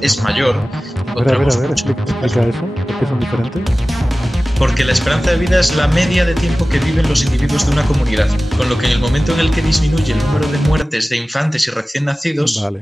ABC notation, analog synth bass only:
X:1
M:4/4
L:1/16
Q:"Swing 16ths" 1/4=133
K:Bbm
V:1 name="Analog synth bass" clef=bass
z16 | z16 | B,,, z2 B,,, z B,,, z2 B,,,3 F,, z2 B,,, z | B,,, z2 B,,, z B,,, z2 B,,,3 F,, z2 B,,, z |
A,,, z2 A,,, z A,,, z2 A,,,3 E,, z2 A,,, z | A,,, z2 A,,, z A,,, z2 A,,,3 A,, z2 G,,, z |]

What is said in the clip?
es mayor. A ver, a ver, a ver, explica, eso. ¿Por qué son diferentes? Porque la esperanza de vida es la media de tiempo que viven los individuos de una comunidad, con lo que en el momento en el que disminuye el número de muertes de infantes y recién nacidos,